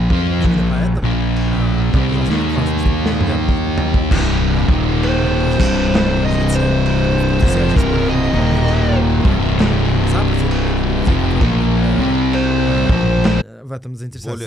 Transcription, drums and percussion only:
0, 0, Header, 1, 2, 480
1, 0, Start_track
1, 0, Key_signature, -3, "minor"
1, 0, Tempo, 913242
1, 238, Time_signature, 4, 2, 24, 8
1, 7056, End_track
2, 0, Start_track
2, 0, Title_t, "Drums"
2, 54, Note_on_c, 9, 36, 91
2, 107, Note_off_c, 9, 36, 0
2, 234, Note_on_c, 9, 36, 81
2, 235, Note_on_c, 9, 49, 51
2, 286, Note_off_c, 9, 36, 0
2, 288, Note_off_c, 9, 49, 0
2, 716, Note_on_c, 9, 49, 54
2, 769, Note_off_c, 9, 49, 0
2, 1019, Note_on_c, 9, 36, 124
2, 1071, Note_off_c, 9, 36, 0
2, 1209, Note_on_c, 9, 38, 52
2, 1262, Note_off_c, 9, 38, 0
2, 1354, Note_on_c, 9, 48, 58
2, 1406, Note_off_c, 9, 48, 0
2, 1502, Note_on_c, 9, 36, 74
2, 1554, Note_off_c, 9, 36, 0
2, 1607, Note_on_c, 9, 38, 68
2, 1659, Note_off_c, 9, 38, 0
2, 1685, Note_on_c, 9, 45, 77
2, 1738, Note_off_c, 9, 45, 0
2, 1833, Note_on_c, 9, 36, 92
2, 1885, Note_off_c, 9, 36, 0
2, 1985, Note_on_c, 9, 43, 93
2, 2037, Note_off_c, 9, 43, 0
2, 2072, Note_on_c, 9, 36, 86
2, 2124, Note_off_c, 9, 36, 0
2, 2161, Note_on_c, 9, 36, 107
2, 2164, Note_on_c, 9, 49, 59
2, 2164, Note_on_c, 9, 57, 123
2, 2214, Note_off_c, 9, 36, 0
2, 2217, Note_off_c, 9, 49, 0
2, 2217, Note_off_c, 9, 57, 0
2, 2462, Note_on_c, 9, 36, 103
2, 2515, Note_off_c, 9, 36, 0
2, 2644, Note_on_c, 9, 49, 67
2, 2696, Note_off_c, 9, 49, 0
2, 2942, Note_on_c, 9, 36, 121
2, 2944, Note_on_c, 9, 49, 122
2, 2995, Note_off_c, 9, 36, 0
2, 2996, Note_off_c, 9, 49, 0
2, 3121, Note_on_c, 9, 49, 53
2, 3129, Note_on_c, 9, 38, 110
2, 3174, Note_off_c, 9, 49, 0
2, 3181, Note_off_c, 9, 38, 0
2, 3604, Note_on_c, 9, 49, 58
2, 3656, Note_off_c, 9, 49, 0
2, 3903, Note_on_c, 9, 36, 97
2, 3915, Note_on_c, 9, 38, 34
2, 3955, Note_off_c, 9, 36, 0
2, 3967, Note_off_c, 9, 38, 0
2, 4081, Note_on_c, 9, 36, 98
2, 4082, Note_on_c, 9, 49, 49
2, 4133, Note_off_c, 9, 36, 0
2, 4134, Note_off_c, 9, 49, 0
2, 4563, Note_on_c, 9, 49, 59
2, 4615, Note_off_c, 9, 49, 0
2, 4862, Note_on_c, 9, 36, 119
2, 4915, Note_off_c, 9, 36, 0
2, 5040, Note_on_c, 9, 49, 62
2, 5048, Note_on_c, 9, 38, 105
2, 5092, Note_off_c, 9, 49, 0
2, 5100, Note_off_c, 9, 38, 0
2, 5523, Note_on_c, 9, 49, 62
2, 5576, Note_off_c, 9, 49, 0
2, 5820, Note_on_c, 9, 36, 102
2, 5872, Note_off_c, 9, 36, 0
2, 5997, Note_on_c, 9, 49, 56
2, 5998, Note_on_c, 9, 36, 93
2, 6049, Note_off_c, 9, 49, 0
2, 6051, Note_off_c, 9, 36, 0
2, 6481, Note_on_c, 9, 49, 57
2, 6534, Note_off_c, 9, 49, 0
2, 6777, Note_on_c, 9, 36, 120
2, 6830, Note_off_c, 9, 36, 0
2, 6958, Note_on_c, 9, 49, 62
2, 6966, Note_on_c, 9, 38, 106
2, 7011, Note_off_c, 9, 49, 0
2, 7018, Note_off_c, 9, 38, 0
2, 7056, End_track
0, 0, End_of_file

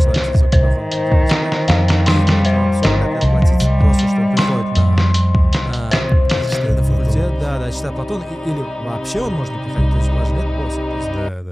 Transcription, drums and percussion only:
0, 0, Header, 1, 2, 480
1, 0, Start_track
1, 0, Key_signature, -3, "minor"
1, 0, Tempo, 769231
1, 329, Time_signature, 4, 2, 24, 8
1, 7045, End_track
2, 0, Start_track
2, 0, Title_t, "Drums"
2, 88, Note_on_c, 9, 42, 61
2, 99, Note_on_c, 9, 38, 40
2, 151, Note_off_c, 9, 42, 0
2, 162, Note_off_c, 9, 38, 0
2, 216, Note_on_c, 9, 36, 86
2, 278, Note_off_c, 9, 36, 0
2, 326, Note_on_c, 9, 42, 86
2, 328, Note_on_c, 9, 36, 102
2, 388, Note_off_c, 9, 42, 0
2, 390, Note_off_c, 9, 36, 0
2, 571, Note_on_c, 9, 42, 64
2, 633, Note_off_c, 9, 42, 0
2, 697, Note_on_c, 9, 36, 86
2, 759, Note_off_c, 9, 36, 0
2, 808, Note_on_c, 9, 42, 83
2, 819, Note_on_c, 9, 38, 112
2, 870, Note_off_c, 9, 42, 0
2, 881, Note_off_c, 9, 38, 0
2, 948, Note_on_c, 9, 38, 47
2, 1010, Note_off_c, 9, 38, 0
2, 1048, Note_on_c, 9, 42, 70
2, 1059, Note_on_c, 9, 38, 96
2, 1110, Note_off_c, 9, 42, 0
2, 1121, Note_off_c, 9, 38, 0
2, 1175, Note_on_c, 9, 42, 78
2, 1187, Note_on_c, 9, 38, 97
2, 1238, Note_off_c, 9, 42, 0
2, 1249, Note_off_c, 9, 38, 0
2, 1287, Note_on_c, 9, 42, 83
2, 1298, Note_on_c, 9, 38, 111
2, 1349, Note_off_c, 9, 42, 0
2, 1360, Note_off_c, 9, 38, 0
2, 1416, Note_on_c, 9, 42, 69
2, 1428, Note_on_c, 9, 38, 100
2, 1479, Note_off_c, 9, 42, 0
2, 1490, Note_off_c, 9, 38, 0
2, 1527, Note_on_c, 9, 42, 65
2, 1589, Note_off_c, 9, 42, 0
2, 1766, Note_on_c, 9, 42, 84
2, 1777, Note_on_c, 9, 38, 112
2, 1828, Note_off_c, 9, 42, 0
2, 1839, Note_off_c, 9, 38, 0
2, 2004, Note_on_c, 9, 42, 64
2, 2066, Note_off_c, 9, 42, 0
2, 2135, Note_on_c, 9, 36, 92
2, 2197, Note_off_c, 9, 36, 0
2, 2247, Note_on_c, 9, 42, 86
2, 2309, Note_off_c, 9, 42, 0
2, 2376, Note_on_c, 9, 36, 100
2, 2438, Note_off_c, 9, 36, 0
2, 2489, Note_on_c, 9, 42, 65
2, 2551, Note_off_c, 9, 42, 0
2, 2727, Note_on_c, 9, 42, 86
2, 2738, Note_on_c, 9, 38, 113
2, 2789, Note_off_c, 9, 42, 0
2, 2800, Note_off_c, 9, 38, 0
2, 2967, Note_on_c, 9, 42, 65
2, 3029, Note_off_c, 9, 42, 0
2, 3107, Note_on_c, 9, 38, 52
2, 3169, Note_off_c, 9, 38, 0
2, 3210, Note_on_c, 9, 42, 96
2, 3273, Note_off_c, 9, 42, 0
2, 3337, Note_on_c, 9, 36, 90
2, 3399, Note_off_c, 9, 36, 0
2, 3450, Note_on_c, 9, 42, 68
2, 3461, Note_on_c, 9, 38, 46
2, 3512, Note_off_c, 9, 42, 0
2, 3523, Note_off_c, 9, 38, 0
2, 3579, Note_on_c, 9, 42, 41
2, 3641, Note_off_c, 9, 42, 0
2, 3691, Note_on_c, 9, 42, 83
2, 3702, Note_on_c, 9, 38, 115
2, 3753, Note_off_c, 9, 42, 0
2, 3764, Note_off_c, 9, 38, 0
2, 3818, Note_on_c, 9, 36, 86
2, 3880, Note_off_c, 9, 36, 0
2, 3929, Note_on_c, 9, 42, 73
2, 3940, Note_on_c, 9, 38, 100
2, 3991, Note_off_c, 9, 42, 0
2, 4002, Note_off_c, 9, 38, 0
2, 4071, Note_on_c, 9, 38, 43
2, 4133, Note_off_c, 9, 38, 0
2, 7045, End_track
0, 0, End_of_file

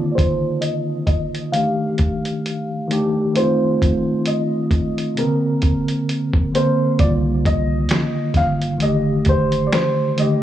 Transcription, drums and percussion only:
0, 0, Header, 1, 2, 480
1, 0, Start_track
1, 0, Tempo, 909091
1, 1771, Time_signature, 4, 2, 24, 8
1, 5502, End_track
2, 0, Start_track
2, 0, Title_t, "Drums"
2, 95, Note_on_c, 9, 36, 89
2, 99, Note_on_c, 9, 42, 68
2, 148, Note_off_c, 9, 36, 0
2, 152, Note_off_c, 9, 42, 0
2, 327, Note_on_c, 9, 42, 75
2, 380, Note_off_c, 9, 42, 0
2, 565, Note_on_c, 9, 36, 78
2, 566, Note_on_c, 9, 42, 54
2, 617, Note_off_c, 9, 36, 0
2, 618, Note_off_c, 9, 42, 0
2, 711, Note_on_c, 9, 42, 46
2, 764, Note_off_c, 9, 42, 0
2, 811, Note_on_c, 9, 42, 70
2, 864, Note_off_c, 9, 42, 0
2, 1046, Note_on_c, 9, 42, 53
2, 1052, Note_on_c, 9, 36, 84
2, 1098, Note_off_c, 9, 42, 0
2, 1105, Note_off_c, 9, 36, 0
2, 1189, Note_on_c, 9, 42, 48
2, 1241, Note_off_c, 9, 42, 0
2, 1297, Note_on_c, 9, 42, 63
2, 1350, Note_off_c, 9, 42, 0
2, 1536, Note_on_c, 9, 42, 81
2, 1589, Note_off_c, 9, 42, 0
2, 1772, Note_on_c, 9, 42, 73
2, 1825, Note_off_c, 9, 42, 0
2, 2017, Note_on_c, 9, 36, 87
2, 2020, Note_on_c, 9, 42, 64
2, 2070, Note_off_c, 9, 36, 0
2, 2073, Note_off_c, 9, 42, 0
2, 2247, Note_on_c, 9, 42, 79
2, 2300, Note_off_c, 9, 42, 0
2, 2486, Note_on_c, 9, 36, 78
2, 2488, Note_on_c, 9, 42, 58
2, 2538, Note_off_c, 9, 36, 0
2, 2541, Note_off_c, 9, 42, 0
2, 2630, Note_on_c, 9, 42, 45
2, 2683, Note_off_c, 9, 42, 0
2, 2731, Note_on_c, 9, 42, 70
2, 2784, Note_off_c, 9, 42, 0
2, 2966, Note_on_c, 9, 42, 59
2, 2972, Note_on_c, 9, 36, 80
2, 3019, Note_off_c, 9, 42, 0
2, 3025, Note_off_c, 9, 36, 0
2, 3106, Note_on_c, 9, 42, 46
2, 3159, Note_off_c, 9, 42, 0
2, 3216, Note_on_c, 9, 42, 65
2, 3269, Note_off_c, 9, 42, 0
2, 3345, Note_on_c, 9, 36, 90
2, 3397, Note_off_c, 9, 36, 0
2, 3458, Note_on_c, 9, 42, 74
2, 3511, Note_off_c, 9, 42, 0
2, 3691, Note_on_c, 9, 42, 75
2, 3692, Note_on_c, 9, 36, 105
2, 3743, Note_off_c, 9, 42, 0
2, 3744, Note_off_c, 9, 36, 0
2, 3935, Note_on_c, 9, 36, 87
2, 3938, Note_on_c, 9, 42, 70
2, 3988, Note_off_c, 9, 36, 0
2, 3991, Note_off_c, 9, 42, 0
2, 4165, Note_on_c, 9, 42, 79
2, 4176, Note_on_c, 9, 26, 80
2, 4177, Note_on_c, 9, 38, 103
2, 4218, Note_off_c, 9, 42, 0
2, 4228, Note_off_c, 9, 26, 0
2, 4230, Note_off_c, 9, 38, 0
2, 4404, Note_on_c, 9, 36, 72
2, 4405, Note_on_c, 9, 42, 54
2, 4415, Note_on_c, 9, 38, 32
2, 4457, Note_off_c, 9, 36, 0
2, 4457, Note_off_c, 9, 42, 0
2, 4468, Note_off_c, 9, 38, 0
2, 4549, Note_on_c, 9, 42, 44
2, 4602, Note_off_c, 9, 42, 0
2, 4647, Note_on_c, 9, 42, 72
2, 4700, Note_off_c, 9, 42, 0
2, 4883, Note_on_c, 9, 42, 57
2, 4890, Note_on_c, 9, 36, 82
2, 4936, Note_off_c, 9, 42, 0
2, 4943, Note_off_c, 9, 36, 0
2, 5026, Note_on_c, 9, 42, 48
2, 5079, Note_off_c, 9, 42, 0
2, 5134, Note_on_c, 9, 42, 63
2, 5135, Note_on_c, 9, 26, 77
2, 5136, Note_on_c, 9, 38, 96
2, 5187, Note_off_c, 9, 26, 0
2, 5187, Note_off_c, 9, 42, 0
2, 5189, Note_off_c, 9, 38, 0
2, 5374, Note_on_c, 9, 42, 82
2, 5426, Note_off_c, 9, 42, 0
2, 5502, End_track
0, 0, End_of_file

